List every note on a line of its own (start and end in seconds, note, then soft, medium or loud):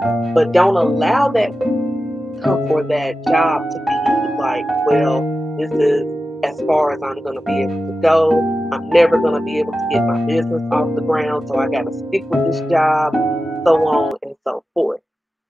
0.02 2.41 A#2 medium
0.02 1.20 D5 medium
0.02 0.85 F5 medium
0.81 1.47 A#3 soft
0.81 1.47 C4 soft
0.81 1.48 D4 soft
0.81 1.59 C5 medium
1.61 2.30 A#3 soft
1.61 2.46 C5 medium
1.65 2.30 C4 soft
1.65 2.30 D4 soft
2.44 4.86 C#3 medium
2.44 3.64 G#4 medium
2.44 3.22 E5 medium
3.26 3.91 C#4 soft
3.26 3.92 D#4 soft
3.26 3.92 E4 medium
3.26 3.90 F#5 medium
3.87 4.04 G#5 medium
4.06 4.74 C#4 medium
4.06 4.74 D#4 soft
4.06 4.74 E4 medium
4.06 4.70 G#5 loud
4.69 4.89 F#5 medium
4.90 7.44 D#3 medium
4.90 5.70 A#4 medium
4.90 5.71 F5 medium
5.71 6.43 D#4 soft
5.71 6.43 F4 soft
5.71 6.43 G4 soft
5.71 6.55 A#4 medium
6.58 7.30 D#4 soft
6.58 7.30 F4 soft
6.58 7.31 G4 soft
6.58 7.43 C5 soft
7.46 9.89 G2 soft
7.46 8.69 A#4 soft
7.46 8.34 F5 medium
8.30 8.96 A#3 soft
8.30 8.96 F4 soft
8.30 8.96 G4 soft
8.30 8.94 G5 medium
8.92 9.12 A5 medium
9.13 9.77 A#3 soft
9.13 9.77 F4 soft
9.13 9.77 G4 soft
9.13 9.76 A5 medium
9.73 9.94 G5 medium
9.94 12.30 A#2 medium
9.94 11.09 D5 medium
9.94 10.75 F5 medium
10.72 11.37 C4 soft
10.72 11.37 D4 soft
10.72 11.37 A#4 soft
10.72 11.52 C5 medium
11.53 12.18 C4 medium
11.53 12.18 D4 soft
11.53 12.19 A#4 medium
11.53 12.30 C5 medium
12.33 14.11 C#3 medium
12.33 13.50 G#4 medium
12.33 13.16 E5 medium
13.13 13.77 C#4 soft
13.13 13.77 D#4 soft
13.13 13.77 E4 medium
13.13 13.75 F#5 medium
13.74 13.92 G#5 medium
13.92 14.11 C#4 soft
13.92 14.11 E4 medium
13.92 14.11 E5 medium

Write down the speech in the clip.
but don't allow that come for that job to be like, well, this is as far as I'm going to be able to go. I'm never going to be able to get my business off the ground, so I got to stick with this job, so on and so forth.